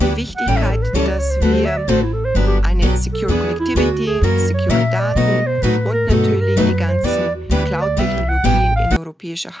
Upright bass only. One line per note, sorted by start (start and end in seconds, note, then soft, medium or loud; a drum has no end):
0.00 0.27 D2 medium
0.29 muted upright bass stroke soft
0.46 0.92 A1 medium
0.93 1.39 C#2 medium
1.40 1.86 D2 medium
1.87 2.33 A1 medium
2.35 2.80 G1 medium
2.81 3.27 B1 medium
3.28 3.74 E2 medium
3.75 4.21 D2 medium
4.22 4.67 F#2 medium
4.68 5.14 A#2 medium
5.15 5.61 B2 medium
5.62 6.08 A2 medium
6.09 6.55 G2 medium
6.56 7.02 F#2 medium
7.03 7.48 E2 medium
7.50 7.95 D2 medium
7.96 8.42 C2 medium
8.44 8.89 A1 medium
8.90 8.96 B1 medium